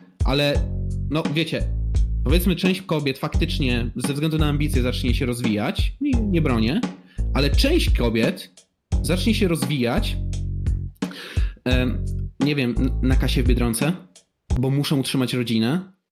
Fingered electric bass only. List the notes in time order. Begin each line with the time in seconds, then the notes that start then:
0.55 F#1
1.60 A1
3.34 F#1
4.39 F#1
6.13 F#1
7.18 A1
8.93 F#1
9.97 F#1
11.72 F#1
12.77 A1
14.51 F#1